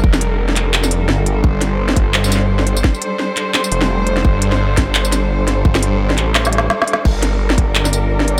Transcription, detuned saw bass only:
X:1
M:4/4
L:1/8
Q:"Swing 16ths" 1/4=171
K:Gm
V:1 name="Detuned saw bass" clef=bass
F,,,6 G,,,2 | G,,,6 G,,,2 | z4 z F,,,3 | G,,,6 G,,,2 |
G,,,3 A,,,3 z2 | G,,,6 G,,,2 |]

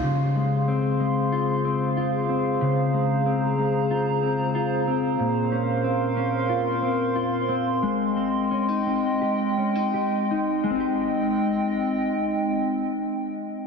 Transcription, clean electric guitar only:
X:1
M:4/4
L:1/16
Q:1/4=92
K:Ab
V:1 name="Clean electric guitar"
D,2 A,2 C2 A,2 F2 C2 F2 C2 | D,2 A,2 C2 A,2 F2 C2 F2 C2 | B,,2 D2 C2 D2 F2 C2 F2 C2 | A,2 C2 D E C2 G2 D E G2 E2 |
[A,CEG]16 |]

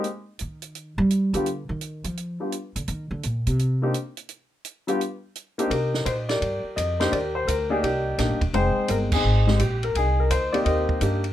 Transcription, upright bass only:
X:1
M:4/4
L:1/8
Q:"Swing" 1/4=170
K:Cm
V:1 name="Upright bass" clef=bass
z2 E,3 G,2 D,- | D, E,2 F,2 z2 D, | E, D, B,, C,3 z2 | z8 |
C,2 B,,2 G,, z F,,2 | E,,2 D,,2 C,,2 (3B,,, G,,, E,,, | F,,, z G,,,2 A,,,2 B,,,2 | C,,2 D,,2 E,,2 G,,2 |]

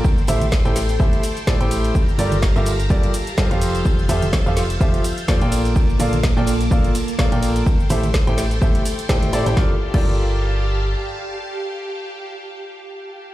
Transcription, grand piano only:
X:1
M:4/4
L:1/16
Q:"Swing 16ths" 1/4=126
K:Gdor
V:1 name="Grand piano"
z2 [A,EGAce] z2 [A,EGAcg] z2 [A,EGAce]2 z2 [A,EGAcd] [A,EGAcg]3 | z2 [G,FGABd] z2 [G,FGABe] z2 [G,FGABd]2 z2 [F,FGABc] [F,FGAcf]3- | [F,FGAcf]2 [F,FGAce] z2 [F,FGAcf] z2 [F,FGAce]2 z2 [B,FGAcd] [B,FABdg]3- | [B,FABdg]2 [B,FABdf] z2 [B,FABdg] z2 [B,FABdf]2 z2 [B,FABdf] [B,FABdg]3 |
z2 [A,EGAce] z2 [A,EGAcg] z2 [A,EGAce]2 z2 [A,EGAcg]2 [EGAcd] [EGAcg] | [FGABd] z2 [FGABd]12- [FGABd]- | [FGABd]16 |]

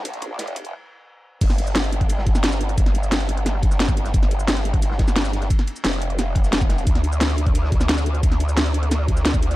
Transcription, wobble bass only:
X:1
M:4/4
L:1/8
Q:1/4=176
K:Fmix
V:1 name="Wobble bass" clef=bass
B,,,2 F,,,2 z4 | G,,,8 | G,,,8 | G,,,8 |
z2 F,,,6 | D,,8 | D,,8 |]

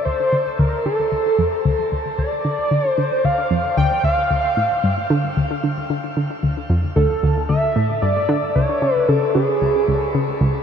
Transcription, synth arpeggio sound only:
X:1
M:4/4
L:1/8
Q:1/4=113
K:Dm
V:1 name="Synth arpeggio sound" clef=bass
D,, D, D,, D, D,, F,, D,, D,, | D,, D, D, D, D,, F,, D,, D,, | D,, A,, G,, D, D,, D, D, D, | D,, F,, D,, D,, D,, A,, G,, D, |
^C,, ^C, C, C, C,, C,, C, C,, |]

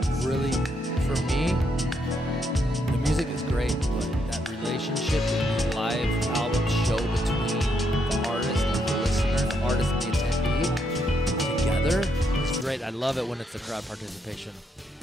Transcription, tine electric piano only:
X:1
M:4/4
L:1/16
Q:"Swing 16ths" 1/4=95
K:A
V:1 name="Tine electric piano"
[E,B,DA]3 [E,B,DA]3 [E,B,DA]2 [E,B,DA]2 [E,B,DB]3 [E,B,Dc]3 | [D,B,CA]3 [D,B,CA]3 [D,B,CA]2 [E,A,DF]2 z3 [E,A,DG]3 | [E,A,CG]3 [E,A,Cg]3 [E,A,CG]2 [E,A,CG]2 [E,A,C]3 [E,A,CB]3 | [F,A,Eg]3 [F,A,Eg]3 [F,A,EG]2 [F,A,EG]2 [F,A,E]3 [F,A,EB]3 |
[E,B,DA]3 [E,B,DA]3 [E,B,DA]2 [E,B,DA]2 [E,B,DB]3 [E,B,Dc']3 |]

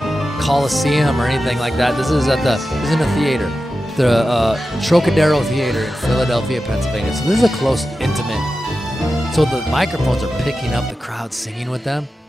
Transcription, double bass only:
X:1
M:3/4
L:1/8
Q:1/4=181
K:Gm
V:1 name="Double bass" clef=bass
_A,,, z E,, z A,,, ^C,, | E,, z B,,, z E,, C,, | D,, z A,,, z D,, z | G,,, z D,, z G,,, z |
[K:G] G,,, z D,, z G,,, =F,,, | G,,, z G,,, z G,,, z | C,, z G,,, z C,, z | D,, z A,,, z D,, z |
G,,, z D,, z G,,, ^C,, | _E,, z _B,,, z E,, z | C,, z G,,, z C,, z |]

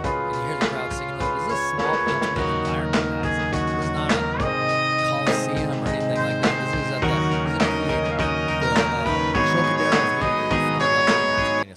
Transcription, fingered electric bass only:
X:1
M:4/4
L:1/8
Q:1/4=103
K:Ebm
V:1 name="Fingered electric bass" clef=bass
z2 D,, D,, D,, D,, D,, D,, | E,, E,, E,, E,, E,, E,, E,, A,,,- | A,,, A,,, A,,, A,,, A,,, A,,, A,,, A,,, | E,, E,, E,, E,, E,, E,, E,, E,, |
A,,, A,,, A,,, A,,, A,,, A,,, A,,, A,,, |]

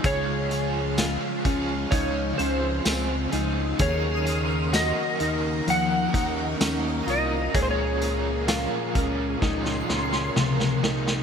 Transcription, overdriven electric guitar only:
X:1
M:4/4
L:1/8
Q:1/4=64
K:Db
V:1 name="Overdriven electric guitar"
[D,A,FA] [FA] [A,FA] [FA] [D,A,FA] [CFA] [A,CFA] [CFA] | [E,G,DEB] [DEB] [G,DEB] [DEB] [E,G,DEB] [DEB] [G,DEB] [DEB] | [D,F,A,FB] [A,FB] [F,A,FB] [A,FB] [D,F,A,FB] [A,FB] [F,A,FB] [A,FB] |]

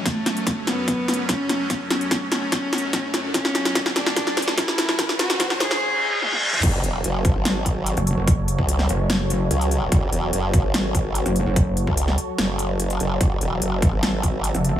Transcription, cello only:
X:1
M:4/4
L:1/8
Q:1/4=146
K:F#m
V:1 name="Cello"
A,3 B,3 C2- | C C2 C4- C | C3 D3 E2- | E F2 G4- G |
z8 | z8 | z8 | z8 |
z8 |]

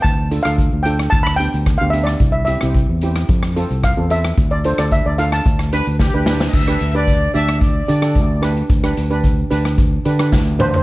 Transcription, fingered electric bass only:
X:1
M:4/4
L:1/16
Q:1/4=111
K:Gmix
V:1 name="Fingered electric bass" clef=bass
D,,3 D,,2 D,,3 D,,3 D,,2 D,,3 | C,,3 C,,2 E,,3 F,,3 C,,2 E,,3 | D,,3 D,,2 D,,3 D,,3 D,,2 D,,3 | D,,2 D,,4 D,,4 D,2 D,,4 |
D,,2 D,,4 D,,4 D,2 D,,4 |]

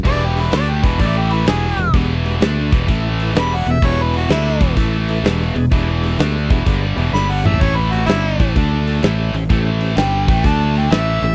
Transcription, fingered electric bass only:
X:1
M:4/4
L:1/8
Q:"Swing" 1/4=127
K:A
V:1 name="Fingered electric bass" clef=bass
E,,,2 D,, E,,, A,,,2 E,,, E,,, | E,,,2 D,, E,,, A,,,2 E,,, E,,, | E,,,2 D,, E,,, A,,,2 E,,, E,,, | E,,,2 D,, E,,, =G,,, E,,, G,,, A,,, |
A,,,2 =G,,, A,,, D,,2 A,,, A,,, | A,,,2 =G,,, A,,, D,,2 A,,, A,,, |]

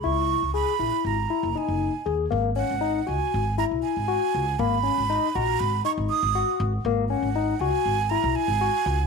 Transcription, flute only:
X:1
M:9/8
L:1/8
Q:3/8=79
K:G#m
V:1 name="Flute"
c'2 b2 a2 g2 z | z f2 g2 a g3 | b3 a b c' d'2 z | z f2 g2 a g3 |]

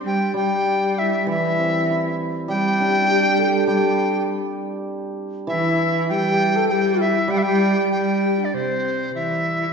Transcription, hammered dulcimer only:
X:1
M:4/4
L:1/8
Q:1/4=99
K:none
V:1 name="Hammered dulcimer" clef=bass
z G,3 E, C E2 | G, D G A G,4- | G,2 E,6 | G,6 z2 |]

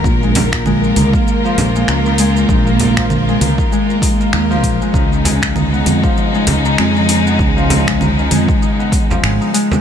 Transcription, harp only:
X:1
M:4/4
L:1/16
Q:"Swing 16ths" 1/4=98
K:A#phr
V:1 name="Harp" clef=bass
z G, D, D, G, z D A, z E, z G, D, D, G, z | D A, z E, z G, D, D, G, z D A, z E, z G, | D, D, G, z D B, z E, z G, D, D, G, z D B, | z E, z G, D, D, G, z D B, z E, G, D G, z |]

